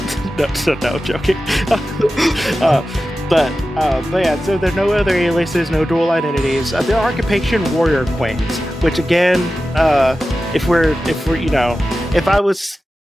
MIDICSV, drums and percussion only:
0, 0, Header, 1, 2, 480
1, 0, Start_track
1, 0, Tempo, 426743
1, 1396, Time_signature, 4, 2, 24, 8
1, 13926, End_track
2, 0, Start_track
2, 0, Title_t, "Drums"
2, 193, Note_on_c, 9, 36, 76
2, 197, Note_on_c, 9, 42, 58
2, 306, Note_off_c, 9, 36, 0
2, 310, Note_off_c, 9, 42, 0
2, 433, Note_on_c, 9, 42, 84
2, 545, Note_off_c, 9, 42, 0
2, 554, Note_on_c, 9, 36, 73
2, 666, Note_off_c, 9, 36, 0
2, 672, Note_on_c, 9, 42, 60
2, 785, Note_off_c, 9, 42, 0
2, 914, Note_on_c, 9, 42, 84
2, 922, Note_on_c, 9, 38, 108
2, 925, Note_on_c, 9, 54, 78
2, 1026, Note_off_c, 9, 42, 0
2, 1034, Note_off_c, 9, 38, 0
2, 1038, Note_off_c, 9, 54, 0
2, 1165, Note_on_c, 9, 42, 58
2, 1278, Note_off_c, 9, 42, 0
2, 1396, Note_on_c, 9, 36, 105
2, 1400, Note_on_c, 9, 42, 80
2, 1508, Note_off_c, 9, 36, 0
2, 1512, Note_off_c, 9, 42, 0
2, 1642, Note_on_c, 9, 42, 57
2, 1755, Note_off_c, 9, 42, 0
2, 1755, Note_on_c, 9, 36, 75
2, 1867, Note_off_c, 9, 36, 0
2, 1876, Note_on_c, 9, 42, 75
2, 1884, Note_on_c, 9, 38, 105
2, 1890, Note_on_c, 9, 54, 74
2, 1989, Note_off_c, 9, 42, 0
2, 1996, Note_off_c, 9, 38, 0
2, 2002, Note_off_c, 9, 54, 0
2, 2106, Note_on_c, 9, 42, 61
2, 2219, Note_off_c, 9, 42, 0
2, 2354, Note_on_c, 9, 42, 83
2, 2466, Note_off_c, 9, 42, 0
2, 2593, Note_on_c, 9, 42, 58
2, 2596, Note_on_c, 9, 36, 71
2, 2706, Note_off_c, 9, 42, 0
2, 2709, Note_off_c, 9, 36, 0
2, 2836, Note_on_c, 9, 42, 91
2, 2844, Note_on_c, 9, 38, 106
2, 2850, Note_on_c, 9, 54, 76
2, 2949, Note_off_c, 9, 42, 0
2, 2957, Note_off_c, 9, 38, 0
2, 2963, Note_off_c, 9, 54, 0
2, 3075, Note_on_c, 9, 42, 58
2, 3187, Note_off_c, 9, 42, 0
2, 3312, Note_on_c, 9, 42, 94
2, 3318, Note_on_c, 9, 36, 101
2, 3424, Note_off_c, 9, 42, 0
2, 3431, Note_off_c, 9, 36, 0
2, 3561, Note_on_c, 9, 42, 68
2, 3673, Note_off_c, 9, 42, 0
2, 3789, Note_on_c, 9, 42, 88
2, 3797, Note_on_c, 9, 38, 105
2, 3804, Note_on_c, 9, 54, 78
2, 3902, Note_off_c, 9, 42, 0
2, 3910, Note_off_c, 9, 38, 0
2, 3916, Note_off_c, 9, 54, 0
2, 4034, Note_on_c, 9, 42, 62
2, 4039, Note_on_c, 9, 36, 79
2, 4146, Note_off_c, 9, 42, 0
2, 4152, Note_off_c, 9, 36, 0
2, 4284, Note_on_c, 9, 42, 85
2, 4396, Note_off_c, 9, 42, 0
2, 4406, Note_on_c, 9, 36, 81
2, 4518, Note_off_c, 9, 36, 0
2, 4536, Note_on_c, 9, 42, 63
2, 4649, Note_off_c, 9, 42, 0
2, 4768, Note_on_c, 9, 54, 86
2, 4769, Note_on_c, 9, 42, 82
2, 4777, Note_on_c, 9, 38, 109
2, 4880, Note_off_c, 9, 54, 0
2, 4882, Note_off_c, 9, 42, 0
2, 4890, Note_off_c, 9, 38, 0
2, 5014, Note_on_c, 9, 42, 54
2, 5127, Note_off_c, 9, 42, 0
2, 5247, Note_on_c, 9, 36, 102
2, 5251, Note_on_c, 9, 42, 88
2, 5360, Note_off_c, 9, 36, 0
2, 5363, Note_off_c, 9, 42, 0
2, 5492, Note_on_c, 9, 42, 53
2, 5604, Note_off_c, 9, 42, 0
2, 5609, Note_on_c, 9, 36, 79
2, 5721, Note_off_c, 9, 36, 0
2, 5726, Note_on_c, 9, 42, 81
2, 5733, Note_on_c, 9, 54, 83
2, 5734, Note_on_c, 9, 38, 98
2, 5839, Note_off_c, 9, 42, 0
2, 5846, Note_off_c, 9, 38, 0
2, 5846, Note_off_c, 9, 54, 0
2, 5971, Note_on_c, 9, 42, 59
2, 6084, Note_off_c, 9, 42, 0
2, 6212, Note_on_c, 9, 42, 78
2, 6325, Note_off_c, 9, 42, 0
2, 6448, Note_on_c, 9, 42, 54
2, 6450, Note_on_c, 9, 36, 75
2, 6561, Note_off_c, 9, 42, 0
2, 6562, Note_off_c, 9, 36, 0
2, 7168, Note_on_c, 9, 49, 122
2, 7170, Note_on_c, 9, 36, 112
2, 7280, Note_off_c, 9, 49, 0
2, 7282, Note_off_c, 9, 36, 0
2, 7418, Note_on_c, 9, 46, 59
2, 7530, Note_off_c, 9, 46, 0
2, 7648, Note_on_c, 9, 54, 91
2, 7655, Note_on_c, 9, 46, 88
2, 7663, Note_on_c, 9, 38, 106
2, 7760, Note_off_c, 9, 54, 0
2, 7767, Note_off_c, 9, 46, 0
2, 7769, Note_on_c, 9, 36, 109
2, 7775, Note_off_c, 9, 38, 0
2, 7882, Note_off_c, 9, 36, 0
2, 7899, Note_on_c, 9, 46, 60
2, 8012, Note_off_c, 9, 46, 0
2, 8127, Note_on_c, 9, 36, 97
2, 8128, Note_on_c, 9, 46, 85
2, 8240, Note_off_c, 9, 36, 0
2, 8241, Note_off_c, 9, 46, 0
2, 8264, Note_on_c, 9, 38, 32
2, 8365, Note_on_c, 9, 36, 102
2, 8373, Note_on_c, 9, 46, 59
2, 8377, Note_off_c, 9, 38, 0
2, 8478, Note_off_c, 9, 36, 0
2, 8485, Note_off_c, 9, 46, 0
2, 8605, Note_on_c, 9, 54, 93
2, 8606, Note_on_c, 9, 46, 82
2, 8614, Note_on_c, 9, 38, 114
2, 8717, Note_off_c, 9, 54, 0
2, 8719, Note_off_c, 9, 46, 0
2, 8727, Note_off_c, 9, 38, 0
2, 8841, Note_on_c, 9, 36, 102
2, 8841, Note_on_c, 9, 46, 55
2, 8953, Note_off_c, 9, 46, 0
2, 8954, Note_off_c, 9, 36, 0
2, 9077, Note_on_c, 9, 46, 83
2, 9079, Note_on_c, 9, 36, 100
2, 9190, Note_off_c, 9, 46, 0
2, 9191, Note_off_c, 9, 36, 0
2, 9320, Note_on_c, 9, 46, 53
2, 9432, Note_off_c, 9, 46, 0
2, 9437, Note_on_c, 9, 36, 101
2, 9550, Note_off_c, 9, 36, 0
2, 9550, Note_on_c, 9, 46, 78
2, 9558, Note_on_c, 9, 38, 112
2, 9559, Note_on_c, 9, 54, 85
2, 9662, Note_off_c, 9, 46, 0
2, 9670, Note_off_c, 9, 38, 0
2, 9672, Note_off_c, 9, 54, 0
2, 9799, Note_on_c, 9, 46, 58
2, 9911, Note_off_c, 9, 46, 0
2, 9914, Note_on_c, 9, 36, 109
2, 10026, Note_off_c, 9, 36, 0
2, 10033, Note_on_c, 9, 46, 79
2, 10145, Note_off_c, 9, 46, 0
2, 10271, Note_on_c, 9, 46, 60
2, 10383, Note_off_c, 9, 46, 0
2, 10508, Note_on_c, 9, 46, 84
2, 10516, Note_on_c, 9, 38, 111
2, 10520, Note_on_c, 9, 54, 94
2, 10621, Note_off_c, 9, 46, 0
2, 10628, Note_off_c, 9, 38, 0
2, 10632, Note_off_c, 9, 54, 0
2, 10757, Note_on_c, 9, 46, 61
2, 10869, Note_off_c, 9, 46, 0
2, 10993, Note_on_c, 9, 36, 108
2, 10997, Note_on_c, 9, 46, 88
2, 11106, Note_off_c, 9, 36, 0
2, 11110, Note_off_c, 9, 46, 0
2, 11242, Note_on_c, 9, 46, 61
2, 11355, Note_off_c, 9, 46, 0
2, 11478, Note_on_c, 9, 46, 83
2, 11483, Note_on_c, 9, 54, 85
2, 11486, Note_on_c, 9, 38, 112
2, 11590, Note_off_c, 9, 46, 0
2, 11593, Note_on_c, 9, 36, 111
2, 11595, Note_off_c, 9, 54, 0
2, 11598, Note_off_c, 9, 38, 0
2, 11705, Note_off_c, 9, 36, 0
2, 11721, Note_on_c, 9, 46, 65
2, 11833, Note_off_c, 9, 46, 0
2, 11954, Note_on_c, 9, 36, 87
2, 11957, Note_on_c, 9, 46, 92
2, 12066, Note_off_c, 9, 36, 0
2, 12069, Note_off_c, 9, 46, 0
2, 12191, Note_on_c, 9, 36, 108
2, 12199, Note_on_c, 9, 46, 61
2, 12304, Note_off_c, 9, 36, 0
2, 12312, Note_off_c, 9, 46, 0
2, 12429, Note_on_c, 9, 46, 86
2, 12436, Note_on_c, 9, 54, 97
2, 12437, Note_on_c, 9, 38, 117
2, 12542, Note_off_c, 9, 46, 0
2, 12548, Note_off_c, 9, 54, 0
2, 12549, Note_off_c, 9, 38, 0
2, 12672, Note_on_c, 9, 36, 105
2, 12676, Note_on_c, 9, 46, 59
2, 12784, Note_off_c, 9, 36, 0
2, 12788, Note_off_c, 9, 46, 0
2, 12913, Note_on_c, 9, 36, 103
2, 12917, Note_on_c, 9, 46, 84
2, 13025, Note_off_c, 9, 36, 0
2, 13030, Note_off_c, 9, 46, 0
2, 13161, Note_on_c, 9, 46, 54
2, 13272, Note_on_c, 9, 36, 105
2, 13273, Note_off_c, 9, 46, 0
2, 13384, Note_off_c, 9, 36, 0
2, 13395, Note_on_c, 9, 46, 82
2, 13396, Note_on_c, 9, 54, 90
2, 13403, Note_on_c, 9, 38, 106
2, 13507, Note_off_c, 9, 46, 0
2, 13509, Note_off_c, 9, 54, 0
2, 13515, Note_off_c, 9, 38, 0
2, 13632, Note_on_c, 9, 36, 106
2, 13636, Note_on_c, 9, 46, 53
2, 13744, Note_off_c, 9, 36, 0
2, 13749, Note_off_c, 9, 46, 0
2, 13871, Note_on_c, 9, 36, 103
2, 13878, Note_on_c, 9, 46, 79
2, 13926, Note_off_c, 9, 36, 0
2, 13926, Note_off_c, 9, 46, 0
2, 13926, End_track
0, 0, End_of_file